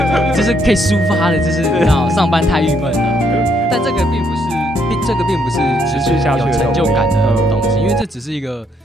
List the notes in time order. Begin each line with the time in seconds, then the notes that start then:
Already playing: C2 C3 F3 A#3 D#4 G5
0.06 D#5, shaker
0.33 F3 A#3 D#4 D#5, shaker
0.59 G2 D#5, shaker
0.85 G2, shaker
1.11 F3 A#3 D#4, shaker
1.37 D#2
1.63 C4 D#4 G#4 G#5, shaker
1.89 F2 F3, shaker
2.16 shaker
2.41 C4 D#4 G#4, shaker
2.67 C2 D5, shaker
2.93 A#1 A#2 G#3 D4 F4 G5, shaker
3.20 G#3 D4 F4 F5, shaker
3.45 F2, shaker
3.71 G3 C4 F4 C6, shaker
3.97 D#2 D#3 A#5, shaker
4.24 shaker
4.50 G5, shaker
4.75 A#1 G3 C4 F4 C6, shaker
5.01 A#1 A#2 A#5, shaker
5.28 shaker
5.54 D2 G3 C4 F4 G5, shaker
5.79 F5 G#5, shaker
6.06 C#2 C#3 B3 F4 A#4, shaker
6.32 shaker
6.58 B3 F4 A#4, shaker
6.84 G#1 C#5 A#5, shaker
7.10 G#1 G#2, shaker
7.37 B3 F4 A#4, shaker
7.63 G#1 B3 F4 A#4, shaker
7.89 G#5, shaker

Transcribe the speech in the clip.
就是可以抒发的，就是你知道，上班太郁闷了，但这个并不是，并这个并不是就持续下去有成就感的嗯东西，因为这只是一个。